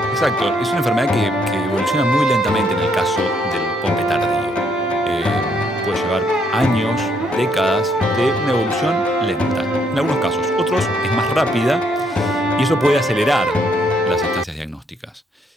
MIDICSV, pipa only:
0, 0, Header, 1, 2, 480
1, 0, Start_track
1, 0, Tempo, 691244
1, 1728, Time_signature, 4, 2, 24, 8
1, 10027, End_track
2, 0, Start_track
2, 0, Title_t, "Pipa"
2, 0, Program_c, 0, 105
2, 17, Note_on_c, 0, 50, 68
2, 27, Note_on_c, 0, 57, 76
2, 126, Note_off_c, 0, 50, 0
2, 131, Note_off_c, 0, 57, 0
2, 139, Note_on_c, 0, 50, 65
2, 148, Note_on_c, 0, 57, 64
2, 247, Note_off_c, 0, 50, 0
2, 251, Note_off_c, 0, 57, 0
2, 259, Note_on_c, 0, 50, 87
2, 267, Note_on_c, 0, 57, 93
2, 464, Note_off_c, 0, 50, 0
2, 468, Note_off_c, 0, 57, 0
2, 504, Note_on_c, 0, 50, 70
2, 510, Note_on_c, 0, 57, 79
2, 707, Note_off_c, 0, 50, 0
2, 710, Note_off_c, 0, 57, 0
2, 746, Note_on_c, 0, 48, 86
2, 755, Note_on_c, 0, 55, 95
2, 948, Note_off_c, 0, 48, 0
2, 953, Note_off_c, 0, 55, 0
2, 986, Note_on_c, 0, 48, 66
2, 994, Note_on_c, 0, 55, 66
2, 1189, Note_off_c, 0, 48, 0
2, 1193, Note_off_c, 0, 55, 0
2, 1233, Note_on_c, 0, 48, 81
2, 1241, Note_on_c, 0, 55, 94
2, 1432, Note_off_c, 0, 48, 0
2, 1437, Note_off_c, 0, 55, 0
2, 1471, Note_on_c, 0, 48, 66
2, 1480, Note_on_c, 0, 55, 74
2, 1672, Note_off_c, 0, 48, 0
2, 1676, Note_off_c, 0, 55, 0
2, 1718, Note_on_c, 0, 53, 88
2, 1724, Note_on_c, 0, 60, 87
2, 1820, Note_off_c, 0, 53, 0
2, 1822, Note_off_c, 0, 60, 0
2, 1837, Note_on_c, 0, 53, 66
2, 1845, Note_on_c, 0, 60, 71
2, 1940, Note_off_c, 0, 53, 0
2, 1943, Note_off_c, 0, 60, 0
2, 1956, Note_on_c, 0, 53, 69
2, 1963, Note_on_c, 0, 60, 77
2, 2059, Note_off_c, 0, 53, 0
2, 2063, Note_off_c, 0, 60, 0
2, 2080, Note_on_c, 0, 53, 67
2, 2090, Note_on_c, 0, 60, 74
2, 2181, Note_off_c, 0, 53, 0
2, 2186, Note_off_c, 0, 60, 0
2, 2204, Note_on_c, 0, 53, 92
2, 2212, Note_on_c, 0, 60, 97
2, 2399, Note_off_c, 0, 53, 0
2, 2403, Note_off_c, 0, 60, 0
2, 2439, Note_on_c, 0, 53, 71
2, 2450, Note_on_c, 0, 60, 78
2, 2637, Note_off_c, 0, 53, 0
2, 2643, Note_off_c, 0, 60, 0
2, 2679, Note_on_c, 0, 48, 86
2, 2686, Note_on_c, 0, 55, 96
2, 2877, Note_off_c, 0, 48, 0
2, 2881, Note_off_c, 0, 55, 0
2, 2923, Note_on_c, 0, 48, 66
2, 2931, Note_on_c, 0, 55, 75
2, 3120, Note_off_c, 0, 48, 0
2, 3124, Note_off_c, 0, 55, 0
2, 3164, Note_on_c, 0, 48, 87
2, 3172, Note_on_c, 0, 55, 92
2, 3360, Note_off_c, 0, 48, 0
2, 3365, Note_off_c, 0, 55, 0
2, 3405, Note_on_c, 0, 48, 69
2, 3412, Note_on_c, 0, 55, 76
2, 3601, Note_off_c, 0, 48, 0
2, 3604, Note_off_c, 0, 55, 0
2, 3646, Note_on_c, 0, 50, 82
2, 3651, Note_on_c, 0, 57, 91
2, 3746, Note_off_c, 0, 50, 0
2, 3748, Note_off_c, 0, 57, 0
2, 3768, Note_on_c, 0, 50, 68
2, 3772, Note_on_c, 0, 57, 72
2, 3866, Note_off_c, 0, 50, 0
2, 3869, Note_off_c, 0, 57, 0
2, 3893, Note_on_c, 0, 50, 69
2, 3902, Note_on_c, 0, 57, 79
2, 3989, Note_off_c, 0, 50, 0
2, 3993, Note_off_c, 0, 57, 0
2, 4013, Note_on_c, 0, 50, 59
2, 4018, Note_on_c, 0, 57, 69
2, 4109, Note_off_c, 0, 50, 0
2, 4112, Note_off_c, 0, 57, 0
2, 4127, Note_on_c, 0, 50, 97
2, 4138, Note_on_c, 0, 57, 97
2, 4322, Note_off_c, 0, 50, 0
2, 4328, Note_off_c, 0, 57, 0
2, 4369, Note_on_c, 0, 50, 75
2, 4375, Note_on_c, 0, 57, 81
2, 4563, Note_off_c, 0, 50, 0
2, 4566, Note_off_c, 0, 57, 0
2, 4608, Note_on_c, 0, 48, 96
2, 4616, Note_on_c, 0, 55, 99
2, 4803, Note_off_c, 0, 48, 0
2, 4807, Note_off_c, 0, 55, 0
2, 4846, Note_on_c, 0, 48, 68
2, 4857, Note_on_c, 0, 55, 73
2, 5042, Note_off_c, 0, 48, 0
2, 5047, Note_off_c, 0, 55, 0
2, 5086, Note_on_c, 0, 48, 86
2, 5096, Note_on_c, 0, 55, 96
2, 5281, Note_off_c, 0, 48, 0
2, 5286, Note_off_c, 0, 55, 0
2, 5326, Note_on_c, 0, 48, 70
2, 5331, Note_on_c, 0, 55, 77
2, 5521, Note_off_c, 0, 48, 0
2, 5524, Note_off_c, 0, 55, 0
2, 5564, Note_on_c, 0, 53, 79
2, 5574, Note_on_c, 0, 60, 91
2, 5665, Note_off_c, 0, 53, 0
2, 5669, Note_off_c, 0, 60, 0
2, 5682, Note_on_c, 0, 53, 64
2, 5690, Note_on_c, 0, 60, 71
2, 5783, Note_off_c, 0, 53, 0
2, 5787, Note_off_c, 0, 60, 0
2, 5804, Note_on_c, 0, 53, 66
2, 5811, Note_on_c, 0, 60, 73
2, 5904, Note_off_c, 0, 53, 0
2, 5908, Note_off_c, 0, 60, 0
2, 5922, Note_on_c, 0, 53, 63
2, 5929, Note_on_c, 0, 60, 69
2, 6023, Note_off_c, 0, 53, 0
2, 6027, Note_off_c, 0, 60, 0
2, 6043, Note_on_c, 0, 53, 94
2, 6050, Note_on_c, 0, 60, 102
2, 6239, Note_off_c, 0, 53, 0
2, 6243, Note_off_c, 0, 60, 0
2, 6285, Note_on_c, 0, 53, 68
2, 6294, Note_on_c, 0, 60, 80
2, 6480, Note_off_c, 0, 53, 0
2, 6485, Note_off_c, 0, 60, 0
2, 6525, Note_on_c, 0, 48, 86
2, 6534, Note_on_c, 0, 55, 97
2, 6720, Note_off_c, 0, 48, 0
2, 6725, Note_off_c, 0, 55, 0
2, 6763, Note_on_c, 0, 48, 60
2, 6771, Note_on_c, 0, 55, 72
2, 6959, Note_off_c, 0, 48, 0
2, 6963, Note_off_c, 0, 55, 0
2, 6999, Note_on_c, 0, 48, 84
2, 7007, Note_on_c, 0, 55, 94
2, 7196, Note_off_c, 0, 48, 0
2, 7201, Note_off_c, 0, 55, 0
2, 7241, Note_on_c, 0, 48, 64
2, 7247, Note_on_c, 0, 55, 75
2, 7437, Note_off_c, 0, 48, 0
2, 7440, Note_off_c, 0, 55, 0
2, 7476, Note_on_c, 0, 50, 81
2, 7484, Note_on_c, 0, 57, 87
2, 7579, Note_off_c, 0, 50, 0
2, 7583, Note_off_c, 0, 57, 0
2, 7597, Note_on_c, 0, 50, 62
2, 7602, Note_on_c, 0, 57, 69
2, 7699, Note_off_c, 0, 50, 0
2, 7701, Note_off_c, 0, 57, 0
2, 7720, Note_on_c, 0, 50, 69
2, 7729, Note_on_c, 0, 57, 77
2, 7820, Note_off_c, 0, 50, 0
2, 7825, Note_off_c, 0, 57, 0
2, 7844, Note_on_c, 0, 50, 63
2, 7847, Note_on_c, 0, 57, 69
2, 7942, Note_off_c, 0, 50, 0
2, 7944, Note_off_c, 0, 57, 0
2, 7962, Note_on_c, 0, 50, 87
2, 7969, Note_on_c, 0, 57, 96
2, 8156, Note_off_c, 0, 50, 0
2, 8160, Note_off_c, 0, 57, 0
2, 8204, Note_on_c, 0, 50, 69
2, 8208, Note_on_c, 0, 57, 77
2, 8397, Note_off_c, 0, 50, 0
2, 8399, Note_off_c, 0, 57, 0
2, 8441, Note_on_c, 0, 48, 89
2, 8449, Note_on_c, 0, 55, 97
2, 8635, Note_off_c, 0, 48, 0
2, 8639, Note_off_c, 0, 55, 0
2, 8683, Note_on_c, 0, 48, 62
2, 8691, Note_on_c, 0, 55, 72
2, 8876, Note_off_c, 0, 48, 0
2, 8880, Note_off_c, 0, 55, 0
2, 8922, Note_on_c, 0, 48, 85
2, 8929, Note_on_c, 0, 55, 99
2, 9115, Note_off_c, 0, 48, 0
2, 9118, Note_off_c, 0, 55, 0
2, 9168, Note_on_c, 0, 48, 68
2, 9176, Note_on_c, 0, 55, 74
2, 9357, Note_off_c, 0, 48, 0
2, 9361, Note_off_c, 0, 55, 0
2, 9408, Note_on_c, 0, 53, 80
2, 9415, Note_on_c, 0, 60, 90
2, 9501, Note_off_c, 0, 53, 0
2, 9505, Note_off_c, 0, 60, 0
2, 9530, Note_on_c, 0, 53, 65
2, 9536, Note_on_c, 0, 60, 70
2, 9622, Note_off_c, 0, 53, 0
2, 9625, Note_off_c, 0, 60, 0
2, 9653, Note_on_c, 0, 53, 67
2, 9660, Note_on_c, 0, 60, 73
2, 9743, Note_off_c, 0, 53, 0
2, 9747, Note_off_c, 0, 60, 0
2, 9770, Note_on_c, 0, 53, 66
2, 9777, Note_on_c, 0, 60, 69
2, 9861, Note_off_c, 0, 53, 0
2, 9865, Note_off_c, 0, 60, 0
2, 9886, Note_on_c, 0, 53, 92
2, 9893, Note_on_c, 0, 60, 97
2, 10027, Note_off_c, 0, 53, 0
2, 10027, Note_off_c, 0, 60, 0
2, 10027, End_track
0, 0, End_of_file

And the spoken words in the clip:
Exacto, es una enfermedad que, evoluciona muy lentamente en el caso del pompe tardío. Eh, puede llevar años, décadas de una evolución lenta, en algunos casos. Otros es más rápida y eso puede acelerar las instancias diagnósticas.